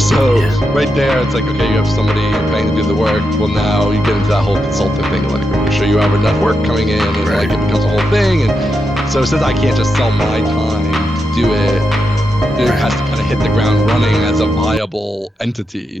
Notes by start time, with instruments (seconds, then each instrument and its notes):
Already playing: fingered electric bass G#1, upright piano G#2 C4 D#4 G4 G#4 D#5, ambient pad D#4, violin section C6
0.01 shaker
0.08 ambient pad C5
0.12 clap, shaker
0.26 shaker
0.37 shaker
0.51 shaker
0.61 fingered electric bass C#2, upright piano C#3 C#4 F4 G4 C5 D#5, shaker
0.75 shaker
0.86 shaker
1.00 shaker
1.11 clap, shaker
1.24 shaker
1.35 shaker
1.49 shaker
1.60 fingered electric bass G#1, upright piano G#2 C4 D#4 G4 G#4 D#5, shaker
1.74 shaker
1.84 shaker
1.98 shaker
2.09 clap, shaker
2.23 shaker
2.33 fingered electric bass D#2, upright piano D#3 C#4 D#4 G#4 A#4 D#5, clap, shaker
2.47 shaker
2.58 shaker
2.72 shaker
2.83 shaker
2.97 shaker
3.07 clap, shaker
3.21 shaker
3.32 shaker
3.46 shaker
3.56 fingered electric bass G#1, upright piano G#2 C4 D#4 G4 G#4 D#5, shaker
3.70 shaker
3.81 shaker
3.95 shaker
4.01 ambient pad C5
4.06 clap, shaker
4.19 shaker
4.30 shaker
4.44 shaker
4.55 fingered electric bass C#2, upright piano C#3 C#4 F4 G4 C5 D#5, shaker
4.69 shaker
4.80 shaker
4.93 shaker
5.04 clap, shaker
5.18 shaker
5.29 shaker
5.42 shaker
5.53 fingered electric bass G#1, upright piano G#2 C4 D#4 G4 G#4 D#5, shaker
5.67 finger snap, shaker
5.78 shaker
5.92 shaker
6.03 clap, shaker
6.16 shaker
6.27 fingered electric bass D#2, upright piano D#3 C#4 D#4 G#4 A#4 D#5, clap, shaker
6.41 shaker
6.52 shaker
6.65 shaker
6.76 shaker
6.90 shaker
7.01 clap, shaker
7.14 finger snap, shaker
7.26 shaker
7.39 shaker
7.50 fingered electric bass G#1, upright piano G#2 C4 D#4 G4 G#4 D#5, violin section C6, shaker
7.64 shaker
7.75 grand piano C5, shaker
7.88 grand piano C5, shaker
7.95 ambient pad C5
7.99 clap, shaker
8.13 shaker
8.24 shaker
8.37 shaker
8.48 fingered electric bass C#2, upright piano C#3 C#4 F4 G4 C5 D#5, grand piano D#5, shaker
8.62 grand piano D#5, shaker
8.73 grand piano F5, shaker
8.87 grand piano F5, shaker
8.98 clap, shaker
9.11 shaker
9.22 shaker
9.36 grand piano D#5, shaker
9.47 fingered electric bass G#1, upright piano G#2 C4 D#4 G4 G#4 D#5, shaker
9.60 shaker
9.71 grand piano C5, shaker
9.85 shaker
9.96 clap, shaker
10.10 shaker
10.20 fingered electric bass D#2, upright piano D#3 C#4 D#4 G#4 A#4 D#5, clap, shaker
10.34 shaker
10.45 grand piano F5, shaker
10.59 shaker
10.70 shaker
10.83 shaker
10.94 clap, shaker
11.08 shaker
11.19 shaker
11.33 shaker
11.43 fingered electric bass G#1, upright piano G#2 C4 D#4 G4 G#4 D#5, ambient pad D#4, shaker
11.57 shaker
11.63 ambient pad C5
11.68 grand piano C5, shaker
11.82 grand piano C5, shaker
11.93 clap, shaker
12.06 shaker
12.17 shaker
12.31 shaker
12.42 fingered electric bass C#2, upright piano C#3 C#4 F4 G4 C5 D#5, grand piano D#5, shaker
12.55 grand piano D#5, shaker
12.66 grand piano F5, shaker
12.80 grand piano F5, shaker
12.91 clap, shaker
13.05 shaker
13.16 shaker
13.29 shaker
13.40 fingered electric bass G#1, upright piano G#2 C4 D#4 G4 G#4 D#5, shaker
13.54 shaker
13.65 grand piano C5, shaker
13.78 grand piano C5, shaker
13.89 clap, shaker
14.03 grand piano A#4, shaker
14.14 fingered electric bass D#2, upright piano D#3 C#4 D#4 G#4 A#4 D#5, clap, shaker
14.28 shaker
14.39 shaker
14.52 shaker
14.63 shaker